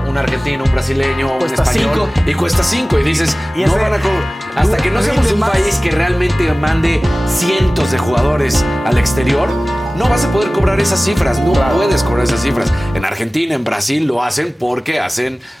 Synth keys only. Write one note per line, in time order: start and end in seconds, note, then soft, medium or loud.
7.02 7.10 C4 medium
7.02 7.99 F4 medium
7.02 8.00 G#4 medium
7.02 8.00 C5 medium
7.08 8.02 D4 medium
8.52 9.49 D4 medium
8.52 9.50 F4 medium
8.52 9.50 G#4 medium
8.52 9.51 C5 medium
10.03 10.10 C#4 medium
10.03 11.00 F4 medium
10.03 11.00 G#4 medium
10.03 11.01 C5 medium
10.10 11.03 D4 medium
11.53 12.49 D4 medium
11.53 12.50 F4 medium
11.53 12.50 G#4 medium
11.53 12.51 C5 medium